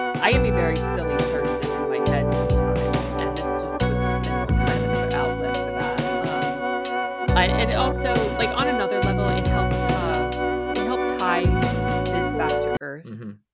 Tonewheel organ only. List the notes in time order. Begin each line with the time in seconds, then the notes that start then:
Already playing: B3 F#4 F#5
0.32 B3 G4 A4
0.99 B3 G4
1.05 D4
3.80 B3 F#4 C#5
4.48 B3 F#4
4.53 F#5
7.28 B3 D4 F#4
7.96 B3 F#4
8.01 F#5
10.76 B3 F#4 D5
11.43 B3 F#4
11.48 F#5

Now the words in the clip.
I am a very silly person in my head sometimes, and this just was you know kind of another outlet for that. Um, I, and also like on another level, it helped uh it helped tie this back to Earth hmm